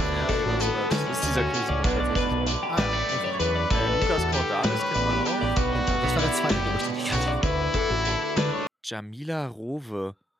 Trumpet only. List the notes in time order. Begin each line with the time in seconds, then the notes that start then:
0.00 D4
0.61 B3
0.91 C#4
1.83 D4
2.78 D5
3.33 C#5
3.39 B4
3.71 A4
4.33 G4
4.63 B4
5.27 G4
5.57 F#4
6.18 E4
6.50 G4
7.12 F#4
7.36 F#4
7.42 E4
8.38 D4